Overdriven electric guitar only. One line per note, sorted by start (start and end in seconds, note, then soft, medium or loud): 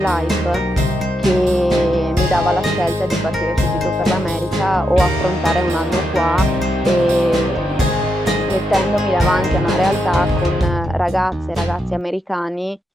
4.97 5.44 D#3 loud
4.97 5.43 G3 loud
4.97 5.22 A#3 loud
4.97 5.21 D#4 loud
4.97 5.19 G4 medium
5.20 5.43 A#3 medium
5.20 5.45 D#4 medium
5.20 5.46 G4 medium
5.43 5.68 G3 medium
5.43 5.68 A#3 medium
5.43 5.68 D#4 medium
5.43 5.66 G4 medium
5.67 6.16 D#3 medium
5.67 5.89 G3 medium
5.67 5.90 A#3 medium
5.67 5.92 D#4 medium
5.67 5.92 G4 medium
5.90 6.36 G3 medium
5.90 6.16 A#3 medium
5.90 6.15 D#4 medium
5.90 6.13 G4 medium
6.14 6.38 A#3 medium
6.14 6.39 D#4 medium
6.14 6.37 G4 medium
6.37 6.85 C3 medium
6.37 6.83 G3 loud
6.37 6.63 C4 loud
6.37 6.62 D#4 loud
6.37 6.60 G4 loud
6.61 6.85 C4 medium
6.61 6.86 D#4 medium
6.61 6.86 G4 medium
6.84 7.09 G3 medium
6.84 7.09 C4 medium
6.84 7.09 D#4 medium
6.84 7.07 G4 medium
7.08 7.57 C3 medium
7.08 7.30 G3 medium
7.08 7.32 C4 medium
7.08 7.33 D#4 medium
7.08 7.33 G4 loud
7.31 7.77 G3 medium
7.31 7.58 C4 medium
7.31 7.56 D#4 medium
7.31 7.54 G4 medium
7.55 7.80 C4 medium
7.55 7.80 D#4 medium
7.55 7.77 G4 medium
7.78 8.52 G#2 loud
7.78 8.26 D#3 loud
7.78 8.05 G#3 loud
7.78 8.04 C4 loud
7.78 8.03 D#4 loud
7.78 8.01 G#4 loud
8.02 8.25 G#3 medium
8.02 8.26 C4 medium
8.02 8.27 D#4 medium
8.02 8.28 G#4 medium
8.25 8.50 G#3 medium
8.25 8.50 C4 medium
8.25 8.49 D#4 medium
8.25 8.48 G#4 medium
8.49 8.98 G#2 medium
8.49 8.97 D#3 medium
8.49 8.71 G#3 medium
8.49 8.73 C4 medium
8.49 8.73 D#4 medium
8.49 8.74 G#4 medium
8.72 8.98 G#3 medium
8.72 8.97 C4 medium
8.72 8.95 D#4 medium
8.72 8.95 G#4 medium
8.95 9.19 G#3 medium
8.95 9.20 C4 medium
8.95 9.20 D#4 medium
8.95 9.21 G#4 medium
9.19 9.67 G#2 medium
9.19 9.67 D#3 loud
9.19 9.45 G#3 loud
9.19 9.44 C4 medium
9.19 9.43 D#4 loud
9.19 9.42 G#4 loud
9.43 9.65 G#3 medium
9.43 9.66 C4 medium
9.43 9.67 D#4 medium
9.43 9.68 G#4 medium
9.66 9.90 G#3 medium
9.66 9.90 C4 medium
9.66 9.89 D#4 medium
9.66 9.88 G#4 medium
9.89 10.38 G#2 medium
9.89 10.38 D#3 medium
9.89 10.12 G#3 medium
9.89 10.13 C4 medium
9.89 10.14 D#4 medium
9.89 10.15 G#4 medium
10.13 10.38 G#3 medium
10.13 10.37 C4 medium
10.13 10.36 D#4 medium
10.13 10.35 G#4 medium
10.36 10.60 G#3 medium
10.36 10.60 C4 medium
10.36 10.59 D#4 medium
10.36 10.59 G#4 medium